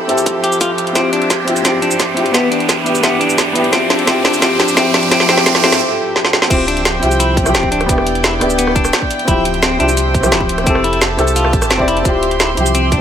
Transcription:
Already playing: F3 C4 E4 G4 A4 E5, riser
0.07 C4 E4 G4 A4, closed hi-hat, shaker
0.18 closed hi-hat, shaker
0.26 kick, closed hi-hat, shaker
0.44 G4, closed hi-hat, shaker
0.52 shaker
0.61 F4, kick, closed hi-hat, shaker
0.78 closed hi-hat, shaker
0.87 closed hi-hat
0.93 C4 D4 E4 F4 E5, kick, snare, closed hi-hat, shaker
0.99 G4
1.13 D4, closed hi-hat
1.22 closed hi-hat
1.30 kick, snare, closed hi-hat, shaker
1.45 C4 E4 F4, closed hi-hat, shaker
1.51 G4
1.56 closed hi-hat, shaker
1.62 C4 E4 F4, kick, snare, closed hi-hat, shaker
1.68 G4
1.82 D4, closed hi-hat, shaker
1.91 shaker
2.00 kick, snare, closed hi-hat, shaker
2.14 C4 E4 F4, closed hi-hat
2.20 G4
2.26 closed hi-hat
2.31 E3 B3 E4, kick, snare, closed hi-hat, shaker
2.37 G4
2.51 D4, closed hi-hat
2.60 closed hi-hat
2.69 kick, snare, closed hi-hat, shaker
2.84 B3 E4, closed hi-hat, shaker
2.89 G4
2.95 closed hi-hat, shaker
3.01 B3 E4, kick, snare, closed hi-hat, shaker
3.07 G4
3.21 D4, closed hi-hat, shaker
3.30 shaker
3.38 kick, snare, closed hi-hat, shaker
3.53 B3 E4, closed hi-hat, shaker
3.59 G4
3.64 closed hi-hat
3.72 F3 C4 E4 F4 G4 E5, kick, snare, closed hi-hat, shaker
3.90 D4, snare, closed hi-hat
3.99 closed hi-hat
4.05 C4 E4 F4, kick, snare, closed hi-hat, shaker
4.11 G4
4.25 D4, snare, closed hi-hat, shaker
4.34 closed hi-hat, shaker
4.39 C4 E4, kick, snare, closed hi-hat, shaker
4.43 F4 G4
4.60 D4, snare, closed hi-hat, shaker
4.68 shaker
4.74 C4 E4 F4, kick, snare, closed hi-hat, shaker
4.80 G4
4.94 D4, snare, closed hi-hat
5.03 closed hi-hat
5.08 C4 E4 F4 A4, kick, snare, closed hi-hat, shaker
5.14 G4
5.20 snare
5.26 C4 E4 F4, snare, closed hi-hat
5.32 G4
5.37 snare, closed hi-hat
5.43 C4 E4, kick, snare, closed hi-hat, shaker
5.47 F4 G4
5.55 snare
5.61 C4 E4 F4, snare, closed hi-hat, shaker
5.67 G4
5.72 snare, closed hi-hat, shaker
6.16 snare
6.25 snare
6.33 snare
6.42 snare
6.48 D1 F3 C4 E4 F4 C5 E5 G5, kick, closed hi-hat, crash, shaker
6.53 G4
6.68 D4, closed hi-hat
6.77 closed hi-hat
6.85 snare, closed hi-hat, shaker
7.00 C2 C4 E4 F4, closed hi-hat, shaker
7.05 G4
7.11 closed hi-hat, shaker
7.20 E4, closed hi-hat, shaker
7.37 kick, closed hi-hat, shaker
7.43 F3 C4 E4, cross-stick, shaker
7.49 G4
7.54 D1 C4, snare, closed hi-hat, shaker
7.63 kick
7.72 D4, closed hi-hat
7.81 cross-stick, closed hi-hat
7.86 E1 B3 D4 E4 D5 G5, kick, closed hi-hat, shaker
7.92 G4
7.98 cross-stick
8.07 closed hi-hat
8.15 closed hi-hat
8.24 E4, snare, closed hi-hat, shaker
8.40 D1 B3 D4 E4 G4, cross-stick, closed hi-hat, shaker
8.50 closed hi-hat, shaker
8.58 B3, closed hi-hat, shaker
8.67 cross-stick
8.75 D4, kick, closed hi-hat, shaker
8.85 cross-stick, shaker
8.93 snare, closed hi-hat, shaker
9.02 kick
9.11 closed hi-hat, shaker
9.19 closed hi-hat
9.25 D1 F3 C4 E4 C5 E5, kick, closed hi-hat, shaker
9.29 F3 G4
9.45 closed hi-hat
9.54 closed hi-hat
9.62 C4, snare, closed hi-hat, shaker
9.77 C2 C4 D4 E4 F4, closed hi-hat, shaker
9.83 G4
9.89 closed hi-hat, shaker
9.97 closed hi-hat, shaker
10.14 kick, closed hi-hat, shaker
10.20 F3 C4 E4, cross-stick, shaker
10.26 G4
10.32 D1 E4, snare, closed hi-hat, shaker
10.40 kick
10.49 closed hi-hat
10.58 cross-stick, closed hi-hat
10.64 F1 C4 E4 G4 A5, kick, closed hi-hat, shaker
10.70 A4
10.75 cross-stick
10.84 E4, closed hi-hat
10.93 closed hi-hat
11.01 snare, closed hi-hat, shaker
11.17 C2 C4 E4 G4 A4, cross-stick, closed hi-hat, shaker
11.27 closed hi-hat, shaker
11.36 F4, closed hi-hat, shaker
11.45 cross-stick
11.53 A1, kick, closed hi-hat, shaker
11.62 cross-stick, shaker
11.70 F1 C4, snare, closed hi-hat, shaker
11.78 C4 E4 G4 D5, kick
11.88 E4, closed hi-hat, shaker
11.97 closed hi-hat
12.02 D1 C4 E4 C6, kick, closed hi-hat, shaker
12.06 F4 G4
12.23 closed hi-hat
12.31 closed hi-hat
12.40 E4, snare, closed hi-hat, shaker
12.54 C2 F3 C4 E4, closed hi-hat, shaker
12.60 G4
12.66 closed hi-hat, shaker
12.75 C4, closed hi-hat, shaker
12.92 D4, kick, closed hi-hat, shaker
12.98 C4

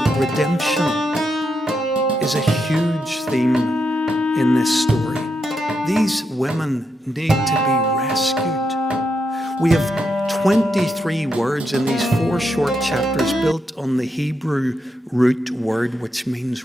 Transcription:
0.05 C4, riq, frame drum, darbuka dum
0.14 C4
0.22 C4
0.29 C4, frame drum
0.35 C4, riq
0.44 C4
0.60 D4, darbuka ka
0.66 C4
0.76 D4
0.86 riq, darbuka tek, frame drum
1.13 D#4, riq, darbuka tek, frame drum
1.41 D4, riq, darbuka ka
1.67 C4, riq, darbuka tek, frame drum
1.81 darbuka ka
1.94 riq, darbuka ka
2.09 riq
2.21 riq, darbuka ka
2.35 riq
2.47 D#4, riq, darbuka dum, frame drum
2.74 riq, darbuka tek, frame drum
3.01 riq, darbuka ka
3.27 riq, darbuka tek, frame drum
3.55 riq, darbuka tek, frame drum
4.08 riq, darbuka tek, frame drum
4.22 darbuka ka
4.36 darbuka ka
4.63 riq
4.76 riq, darbuka ka
4.89 riq, frame drum, darbuka dum
5.15 riq, darbuka tek, frame drum
5.43 D4, riq, darbuka ka
5.51 C4
5.57 D4
5.69 riq, darbuka tek, frame drum
5.96 riq, darbuka tek, frame drum
6.49 riq, darbuka tek, frame drum
6.63 darbuka ka
6.76 darbuka ka
7.16 riq, darbuka ka
7.29 C4, riq, darbuka dum, frame drum
7.38 D4
7.45 C4
7.56 riq, darbuka tek, frame drum
7.83 riq, darbuka ka
8.09 riq, darbuka tek, frame drum
8.37 riq, darbuka tek, frame drum
8.90 riq, darbuka tek, frame drum
9.04 darbuka ka
9.17 darbuka ka
9.44 riq
9.57 riq, darbuka ka
9.71 G3, riq, darbuka dum, frame drum
9.97 riq, darbuka tek, frame drum
10.24 riq, darbuka ka
10.51 riq, darbuka tek, frame drum
10.78 riq, darbuka tek, frame drum
11.05 darbuka ka
11.32 riq, darbuka tek, frame drum
11.45 darbuka ka
11.59 riq, darbuka ka
11.74 riq
11.85 A#3, riq, darbuka ka
11.98 riq, darbuka ka
12.11 C2, darbuka dum, frame drum
12.39 A#3, frame drum
12.66 C4, darbuka ka
12.74 C4
12.81 C4
12.88 C4, darbuka tek, frame drum
12.96 C4
13.03 C4
13.19 E4, darbuka tek, frame drum

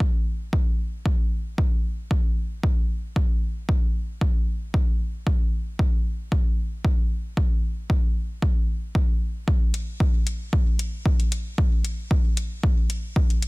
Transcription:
0.00 kick
0.53 kick
1.06 kick
1.58 kick
2.11 kick
2.63 kick
3.16 kick
3.69 kick
4.21 kick
4.74 kick
5.27 kick
5.79 kick
6.32 kick
6.85 kick
7.37 kick
7.90 kick
8.42 kick
8.95 kick
9.48 kick
9.74 closed hi-hat
10.00 kick
10.27 closed hi-hat
10.53 kick
10.79 closed hi-hat
11.06 kick
11.20 closed hi-hat
11.32 closed hi-hat
11.58 kick
11.85 closed hi-hat
12.11 kick
12.37 closed hi-hat
12.63 kick
12.90 closed hi-hat
13.16 kick
13.30 closed hi-hat
13.42 closed hi-hat

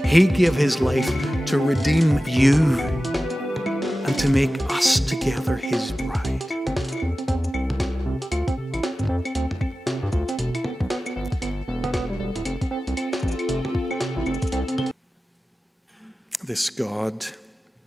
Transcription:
Already playing: C4 B4 D5
0.04 D2 D3 C4, kick, claves
0.20 A4, closed hi-hat
0.30 C4, kick
0.35 D4
0.46 A1, closed hi-hat
0.56 C3 F4
0.72 G4, shaker
0.82 F2 F4, kick
0.98 C4 E5, claves
1.00 closed hi-hat, claves
1.03 claves
1.05 D2 C3, snare, claves
1.07 claves
1.12 claves
1.16 claves
1.20 E4, closed hi-hat, mid tom, claves
1.33 C4, kick, claves
1.49 C4, closed hi-hat
1.59 C4
1.75 G2 C4, closed hi-hat
1.78 closed hi-hat
1.80 closed hi-hat
1.83 D2, closed hi-hat
1.85 C4, closed hi-hat, claves, shaker
1.89 closed hi-hat
1.93 closed hi-hat
1.97 closed hi-hat
2.01 closed hi-hat, shaker
2.11 E1 E3 B3, kick
2.27 claves
2.33 B2 G4, kick, mid tom
2.53 B1 G4, closed hi-hat, mid tom
2.59 B4
2.63 E4
2.79 B3, claves
2.88 G1 B2, kick
3.05 E4, closed hi-hat
3.14 G1 G3 B3, snare, claves
3.30 B3 A4, closed hi-hat, shaker
3.40 B3
3.56 B4, mid tom
3.62 F5, high tom, claves
3.66 E4
3.82 B3, snare
3.85 snare
3.87 snare
3.89 snare
3.92 G3, snare
3.96 snare
4.00 snare
4.04 snare
4.08 D4, snare, closed hi-hat, claves
4.15 closed hi-hat
4.18 F1 C4 A4, closed hi-hat, claves
4.23 closed hi-hat
4.26 closed hi-hat
4.34 kick, closed hi-hat
4.44 C3
4.60 C2 G4, closed hi-hat
4.69 F4, closed hi-hat, claves
4.75 claves
4.78 claves
4.85 C4, claves
4.92 A1 C3, kick, claves
5.11 E4, closed hi-hat, claves
5.21 F1 C4, closed hi-hat
5.37 C4, mid tom
5.47 C4, kick
5.63 C4, claves
5.73 C4, snare
5.89 A1
5.99 F1 C4, claves, shaker
6.15 kick, closed hi-hat
6.25 C2 C3, closed hi-hat
6.41 G4, closed hi-hat
6.50 E4, claves
6.66 G1 C4, closed hi-hat, mid tom
6.76 C3, kick, snare, closed hi-hat
6.80 closed hi-hat
6.85 closed hi-hat
6.88 E4, closed hi-hat
6.93 claves, shaker
6.95 claves
6.97 claves
7.00 E2 C4, claves
7.18 C4, closed hi-hat
7.28 E2 C4, kick, closed hi-hat
7.44 C4, shaker
7.54 C2 C4, claves
7.70 mid tom
7.80 C4, kick, snare, closed hi-hat, claves
8.06 C3
8.22 G4, closed hi-hat
8.32 D2 F4, closed hi-hat, claves
8.48 C4, kick, closed hi-hat
8.57 C3
8.73 A1 E4, closed hi-hat, claves
8.83 C4, snare, closed hi-hat
8.99 C4, kick, shaker
9.01 kick
9.03 kick
9.05 kick
9.07 F2 C4, kick
9.25 C4, closed hi-hat, claves
9.35 D2 C4, closed hi-hat
9.51 mid tom
9.61 C4, kick, claves
9.87 C3, snare, closed hi-hat
10.03 G2 G4
10.13 D2 F4, kick, shaker
10.29 C4, closed hi-hat, shaker
10.39 E1 B2, closed hi-hat
10.55 E4, closed hi-hat, claves
10.64 B3, mid tom
10.80 B1 B3, kick
10.90 B3, snare, closed hi-hat
11.06 B3, claves, shaker
11.16 G1 B3
11.32 kick, closed hi-hat
11.42 G1 B3, closed hi-hat, claves
11.68 E1 B3
11.84 B3, closed hi-hat, mid tom
11.94 B3, kick, snare, closed hi-hat, claves
12.10 G3
12.20 E1 G3
12.36 D1 E4, closed hi-hat
12.45 F1 C4, closed hi-hat, claves
12.61 C4, kick, closed hi-hat
12.66 F4
12.71 C4
12.87 C2 C4 A4, closed hi-hat
12.97 C4, closed hi-hat, claves
13.13 snare, shaker
13.20 A1 C4, kick, shaker
13.23 shaker
13.28 shaker
13.32 shaker
13.39 closed hi-hat, claves
13.49 F1 C3, closed hi-hat
13.65 G4, mid tom
13.75 F4, kick
13.91 C4, claves
14.01 C3, snare, closed hi-hat
14.17 A1 E4
14.26 F1 C4, claves, shaker
14.35 shaker
14.42 C4, kick, closed hi-hat, shaker
14.47 shaker
14.52 C2 C3 C4, closed hi-hat
14.67 C4 B4, closed hi-hat
14.78 C4 E4, mid tom, claves
14.86 closed hi-hat

